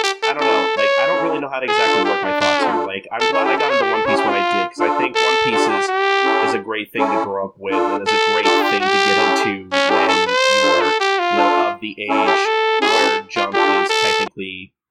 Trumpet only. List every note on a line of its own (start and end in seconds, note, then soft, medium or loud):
0.04 0.12 G4 medium
0.23 0.31 A4 medium
0.40 0.74 A4 medium
0.77 1.28 C#5 medium
1.68 2.04 A4 loud
2.05 2.26 G4 medium
2.24 2.40 D4 medium
2.41 2.77 D4 medium
3.20 3.32 A4 medium
3.33 3.45 C#5 medium
3.45 3.57 G4 medium
3.58 3.71 A4 medium
3.70 3.84 C#5 medium
3.82 3.96 G4 medium
3.94 4.07 A4 medium
4.06 4.17 C#5 medium
4.18 4.31 G4 medium
4.29 4.65 F4 loud
5.16 5.51 A4 loud
5.52 5.71 A4 medium
5.69 5.87 G4 medium
5.88 6.59 G4 loud
8.07 8.43 A4 medium
8.43 8.63 A4 loud
8.62 8.80 G4 medium
8.81 9.51 G4 loud
9.72 9.91 C#4 loud
9.90 10.08 G4 medium
10.09 10.26 A4 loud
10.27 10.83 C5 loud
10.81 10.99 A4 medium
11.00 11.20 G4 medium
11.19 11.71 F4 medium
12.27 12.47 G4 loud
12.45 12.81 A4 medium
12.82 13.17 A4 loud
13.36 13.44 F4 medium
13.54 13.88 G4 medium
13.89 14.24 A4 loud